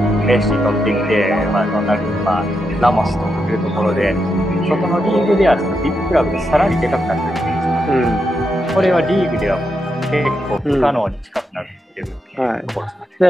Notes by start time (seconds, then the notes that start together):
Already playing: G#1 E3 G#3 C#4 D#4 F#4 A#4 B4 F5 C#6
0.24 D#5
0.50 C#4
1.36 F#1 F#3 C#5
1.60 E4
2.13 C#4
2.92 A4
4.88 E2 E3
5.34 B3
5.66 G4
5.99 F#5
6.11 E5
6.71 F#5
7.18 A5
7.30 G5
8.40 C2 C3 D#6
8.45 D#5
8.90 G3
10.25 C6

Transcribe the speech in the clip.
メッシ取ってきて、まあ、ドナルンマ、ラモスというところで、外のリーグではそのビッグクラブがさらにでかくなってるじゃないですか。うん、これはリーグではもう結構不可能に近くなってるっていうところですね。